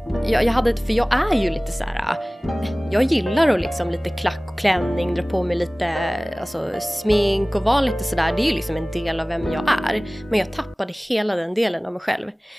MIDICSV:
0, 0, Header, 1, 4, 480
1, 0, Start_track
1, 0, Tempo, 1167315
1, 37, Time_signature, 4, 2, 24, 8
1, 4416, End_track
2, 0, Start_track
2, 0, Title_t, "Grand piano"
2, 0, Program_c, 0, 0
2, 0, Control_c, 0, 64, 127
2, 0, Note_on_c, 0, 60, 41
2, 0, Note_on_c, 0, 62, 46
2, 0, Note_on_c, 0, 70, 53
2, 0, Note_on_c, 0, 74, 65
2, 0, Note_on_c, 0, 77, 78
2, 23, Note_on_c, 0, 52, 40
2, 39, Note_on_c, 0, 55, 37
2, 43, Control_c, 0, 64, 0
2, 44, Note_off_c, 0, 60, 0
2, 44, Note_off_c, 0, 74, 0
2, 46, Note_off_c, 0, 70, 0
2, 50, Note_off_c, 0, 62, 0
2, 53, Note_on_c, 0, 58, 37
2, 59, Note_on_c, 0, 70, 55
2, 59, Note_on_c, 0, 74, 71
2, 62, Note_off_c, 0, 77, 0
2, 68, Note_on_c, 0, 62, 46
2, 120, Control_c, 0, 64, 127
2, 512, Note_off_c, 0, 70, 0
2, 536, Note_on_c, 0, 70, 59
2, 540, Note_on_c, 0, 76, 83
2, 542, Note_off_c, 0, 74, 0
2, 831, Note_off_c, 0, 70, 0
2, 832, Note_off_c, 0, 76, 0
2, 858, Note_on_c, 0, 74, 59
2, 861, Note_on_c, 0, 77, 69
2, 990, Note_off_c, 0, 52, 0
2, 994, Note_off_c, 0, 55, 0
2, 997, Note_off_c, 0, 74, 0
2, 999, Note_off_c, 0, 77, 0
2, 1000, Note_on_c, 0, 55, 43
2, 1003, Control_c, 0, 64, 0
2, 1005, Note_off_c, 0, 58, 0
2, 1006, Note_on_c, 0, 57, 41
2, 1013, Note_off_c, 0, 62, 0
2, 1013, Note_on_c, 0, 58, 40
2, 1020, Note_on_c, 0, 61, 51
2, 1021, Note_on_c, 0, 75, 62
2, 1022, Note_on_c, 0, 79, 79
2, 1084, Control_c, 0, 64, 127
2, 1312, Note_off_c, 0, 75, 0
2, 1339, Note_off_c, 0, 79, 0
2, 1340, Note_on_c, 0, 75, 66
2, 1341, Note_on_c, 0, 72, 53
2, 1478, Note_off_c, 0, 72, 0
2, 1493, Note_off_c, 0, 75, 0
2, 1499, Note_on_c, 0, 73, 62
2, 1500, Note_on_c, 0, 77, 81
2, 1940, Note_on_c, 0, 53, 42
2, 1950, Note_off_c, 0, 57, 0
2, 1951, Note_off_c, 0, 73, 0
2, 1956, Note_on_c, 0, 57, 37
2, 1957, Note_off_c, 0, 55, 0
2, 1961, Control_c, 0, 64, 0
2, 1963, Note_off_c, 0, 58, 0
2, 1967, Note_off_c, 0, 61, 0
2, 1971, Note_on_c, 0, 60, 39
2, 1977, Note_on_c, 0, 74, 72
2, 1980, Note_on_c, 0, 69, 56
2, 1982, Note_off_c, 0, 77, 0
2, 1984, Note_on_c, 0, 50, 45
2, 2036, Control_c, 0, 64, 127
2, 2431, Note_off_c, 0, 69, 0
2, 2448, Note_on_c, 0, 75, 76
2, 2449, Note_on_c, 0, 72, 61
2, 2460, Note_off_c, 0, 74, 0
2, 2744, Note_off_c, 0, 75, 0
2, 2745, Note_off_c, 0, 72, 0
2, 2770, Note_on_c, 0, 77, 70
2, 2771, Note_on_c, 0, 74, 55
2, 2912, Note_off_c, 0, 74, 0
2, 2926, Note_on_c, 0, 74, 73
2, 2927, Note_off_c, 0, 77, 0
2, 2928, Note_on_c, 0, 69, 61
2, 3220, Note_off_c, 0, 74, 0
2, 3221, Note_off_c, 0, 69, 0
2, 3241, Note_on_c, 0, 72, 64
2, 3243, Note_on_c, 0, 69, 53
2, 3391, Note_off_c, 0, 69, 0
2, 3406, Note_off_c, 0, 72, 0
2, 3406, Note_on_c, 0, 74, 78
2, 3412, Note_on_c, 0, 69, 59
2, 3848, Note_off_c, 0, 53, 0
2, 3854, Note_on_c, 0, 53, 48
2, 3865, Note_off_c, 0, 74, 0
2, 3868, Note_off_c, 0, 69, 0
2, 3869, Note_on_c, 0, 55, 44
2, 3877, Note_off_c, 0, 57, 0
2, 3882, Control_c, 0, 64, 0
2, 3884, Note_off_c, 0, 60, 0
2, 3886, Note_on_c, 0, 75, 68
2, 3887, Note_on_c, 0, 59, 44
2, 3890, Note_off_c, 0, 50, 0
2, 3890, Note_on_c, 0, 71, 57
2, 3902, Note_on_c, 0, 63, 52
2, 3965, Control_c, 0, 64, 127
2, 4416, Note_off_c, 0, 53, 0
2, 4416, Note_off_c, 0, 55, 0
2, 4416, Note_off_c, 0, 59, 0
2, 4416, Note_off_c, 0, 63, 0
2, 4416, Note_off_c, 0, 71, 0
2, 4416, Note_off_c, 0, 75, 0
2, 4416, End_track
3, 0, Start_track
3, 0, Title_t, "Upright bass"
3, 0, Program_c, 1, 32
3, 39, Note_on_c, 1, 28, 73
3, 817, Note_off_c, 1, 28, 0
3, 1002, Note_on_c, 1, 39, 74
3, 1463, Note_off_c, 1, 39, 0
3, 1478, Note_on_c, 1, 39, 64
3, 1940, Note_off_c, 1, 39, 0
3, 1955, Note_on_c, 1, 38, 68
3, 2898, Note_off_c, 1, 38, 0
3, 2916, Note_on_c, 1, 33, 75
3, 3861, Note_off_c, 1, 33, 0
3, 3878, Note_on_c, 1, 31, 73
3, 4416, Note_off_c, 1, 31, 0
3, 4416, End_track
4, 0, Start_track
4, 0, Title_t, "Muted upright bass strokes"
4, 836, Note_on_c, 9, 29, 34
4, 877, Note_off_c, 9, 29, 0
4, 4416, End_track
0, 0, End_of_file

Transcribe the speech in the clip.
jag, jag hade, för jag är ju lite så här, eh, jag gillar att liksom lite klack och klänning, dra på mig lite alltså, smink och vara lite sådär. Det är ju liksom en del av vem jag är. Men jag tappade hela den delen av mig själv.